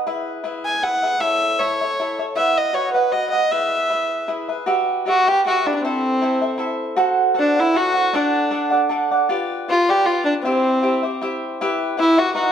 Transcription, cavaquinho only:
0.07 E4 G#4 B4 E5
0.44 E4 G#4 B4 E5
0.83 E4 G#4 B4 E5
1.03 G#4 B4 E5
1.20 E4 A4 C#5 E5
1.60 E4 A4 C#5 E5
1.81 A4 C#5 E5
2.00 E4 A4 C#5 E5
2.19 A4 C#5 E5
2.36 E4 B4 E5 F#5
2.73 F#4 B4 D#5 F#5
2.95 B4 D#5 F#5
3.12 F#4 B4 D#5 F#5
3.32 B4 D#5 F#5
3.52 E4 G#4 B4 E5
3.90 E4 G#4 B4 E5
4.28 E4 G#4 B4 E5
4.48 G#4 B4 E5
4.66 F#4 G4 B4 E5
5.06 F#4 G4 B4 E5
5.27 G4 B4 E5
5.46 F#4 G4 B4 E5
5.66 G4 B4 E5
5.84 E4 A4 C5 E5
6.22 E4 A4 C5 E5
6.42 A4 C5 E5
6.58 E4 A4 C5 E5
6.96 F#4 A4 C5 F#5
7.34 F#4 A4 C5 F#5
7.56 A4 C5 F#5
7.74 F#4 A4 C5 F#5
7.94 A4 C5 F#5
8.13 D4 A4 D5 F#5
8.51 D4 A4 D5 F#5
8.70 A4 D5 F#5
8.89 D4 A4 D5 F#5
9.11 A4 D5 F#5
9.29 F4 G4 B4 D5
9.68 F4 G4 B4 D5
9.89 G4 B4 D5
10.06 F4 G4 B4 D5
10.45 E4 G4 C5 E5
10.83 E4 G4 C5 E5
11.03 G4 C5 E5
11.21 E4 G4 C5 E5
11.61 E4 G4 B4 E5
11.97 E4 G4 B4 E5
12.18 G4 B4 E5
12.34 D#4 B4 D#5 F#5

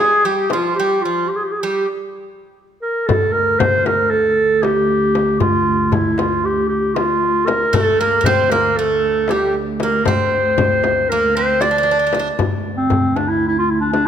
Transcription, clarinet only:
0.00 G#4
0.24 G4
0.51 F4
0.75 G4
1.02 F4
1.28 G4
1.36 G#4
1.43 G4
1.52 G#4
1.60 G4
2.82 A#4
3.07 A4
3.32 A#4
3.59 C5
3.86 A#4
4.10 A4
4.63 G4
5.40 F4
5.93 E4
6.19 F4
6.45 G4
6.69 G4
6.95 F4
7.46 A#4
7.74 A4
8.00 A#4
8.25 C5
8.51 A#4
8.77 A4
9.30 G4
9.81 A#4
10.05 C5
11.09 A#4
11.35 C5
11.61 D5
12.77 C4
13.16 D4
13.28 E4
13.48 E4
13.59 F4
13.70 E4
13.80 D4
13.93 D4

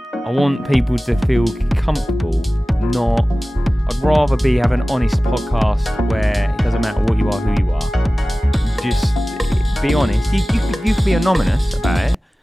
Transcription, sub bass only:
0.74 D#1
1.10 F#1
1.59 D#1
2.08 A#1
2.44 G#1
2.69 D#1
3.06 F#1
3.54 D#1
4.03 A#1
4.39 G#1
4.64 D#1
5.01 F#1
5.50 D#1
5.98 A#1
6.35 G#1
6.59 D#1
6.96 F#1
7.45 D#1
7.94 A#1
8.42 C#2
8.54 D#1
8.91 F#1
9.40 D#1
9.89 A#1
10.25 G#1
10.49 D#1
10.86 F#1
11.35 D#1
11.84 A#1

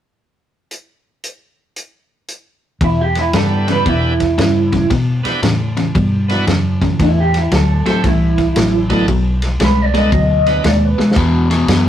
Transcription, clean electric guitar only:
2.84 E4
3.01 G4
3.19 E4
3.37 A4
3.72 B4
3.89 E4
7.02 E4
7.20 G4
7.38 E4
7.55 A4
7.90 A4
8.07 E4
9.64 B4
9.82 D5
9.99 D#5
10.69 D5
10.85 B4

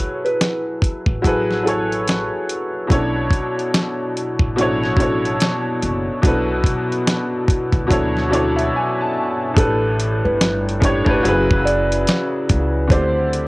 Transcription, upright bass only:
1.07 A1
2.91 B1
4.40 A1
5.83 F#1
6.24 B1
7.73 D2
9.57 A1
10.25 G1
11.07 G1
11.24 F#1
12.50 C#2
12.91 D2

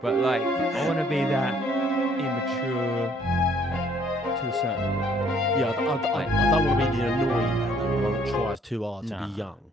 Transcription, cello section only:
0.08 G4
0.46 F4
0.59 D#4
0.85 C#4
0.98 F4
1.10 D#4
1.50 C#4
1.63 C#4
2.16 C4
3.21 F2
4.77 G2
6.28 G#2
7.30 A#2
7.81 C3

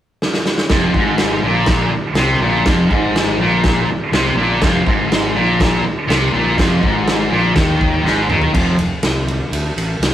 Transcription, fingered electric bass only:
0.69 F1
0.93 G#1
1.42 A#1
1.91 muted fingered electric bass stroke
2.14 C2
2.39 A#1
2.65 F1
2.90 G#1
3.38 A#1
3.88 muted fingered electric bass stroke
4.12 C2
4.34 A#1
4.61 F1
4.86 G#1
5.35 A#1
5.84 muted fingered electric bass stroke
6.08 C2
6.33 A#1
6.57 F1
6.82 G#1
7.31 A#1
7.56 D#2
8.03 G#1
8.28 D#2
8.53 F1
9.02 C2
9.51 D2
9.76 A1
9.99 C2

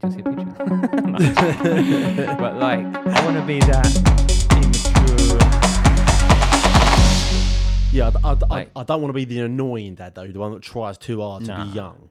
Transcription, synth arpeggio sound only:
0.03 F#3
0.26 C#4
0.37 F#3
0.60 C#4
0.71 F#3
0.93 C#4
1.05 F#3
1.27 C#4
1.38 F#3
1.60 C#4
1.72 F#3
1.94 C#4
2.05 F#3
2.27 C#4
2.39 F#3
2.61 C#4
2.72 F#3
2.94 C#4
3.06 F#3
3.28 C#4
3.39 F#3
3.62 F#3
3.84 C#4
3.95 F#3
4.18 C#4
4.29 F#3
4.51 C#4
4.63 F#3
4.85 C#4
4.96 F#3
5.18 C#4
5.30 F#3
5.52 C#4
5.63 F#3
5.86 C#4
5.97 F#3
6.19 C#4
6.30 F#3
6.53 C#4
6.64 F#3
6.86 C#4
6.97 F#3

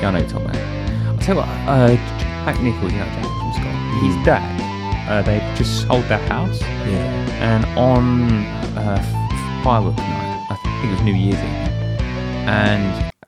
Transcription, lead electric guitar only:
Already playing: C5
3.23 C6
3.40 A5
3.58 G5
3.74 B5
3.90 C6
4.09 B5
4.26 A5
4.43 G5
4.60 A5
4.71 B5
4.83 A5
4.96 G5
5.11 F5
5.29 E5
5.47 C5
5.62 A4
5.79 B4
5.96 C5
6.11 A4
6.29 G4
6.45 B4
6.63 C5
6.80 D5
6.95 E5
7.14 C#5
7.29 D5
7.45 A4
8.80 F5
8.97 G5
9.14 A5
9.30 C6
9.47 B5
9.64 A5
9.81 G5
9.96 A5
10.49 B5
10.65 C6
10.81 B5
10.99 G5
11.15 F5
11.33 E5
11.44 F5
11.54 E5
11.65 D5
11.82 D5
11.99 C5
12.17 C#5
12.34 D5
12.51 E5

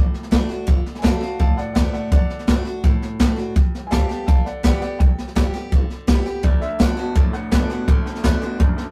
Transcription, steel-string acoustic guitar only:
Already playing: A2
0.31 D3 A3 D4 F#4
0.49 D4 F#4
0.67 D3
1.02 D3 A3 D4 F#4
1.21 D4 F#4
1.40 A2
1.75 D3 A3 D4 F#4
2.12 D3
2.47 D3 A3 D4 F#4
2.65 D4 F#4
2.84 A2
3.20 D3 A3 D4 F#4
3.36 D4 F#4
3.56 G2
3.91 D3 G3 B3 G4
4.09 B3 G4
4.28 D3
4.63 D3 G3 B3 G4
4.82 B3 G4
5.01 G2
5.35 D3 G3 B3 G4
5.54 B3 G4
5.72 D3
6.07 D3 G3 B3 G4
6.26 B3 G4
6.43 D3
6.79 D3 A3 D4 F#4
6.97 D4 F#4
7.15 A2
7.51 D3 A3 D4 F#4
7.70 D4 F#4
7.88 D3
8.24 D3 A3 D4 F#4
8.42 D4 F#4
8.60 F#2

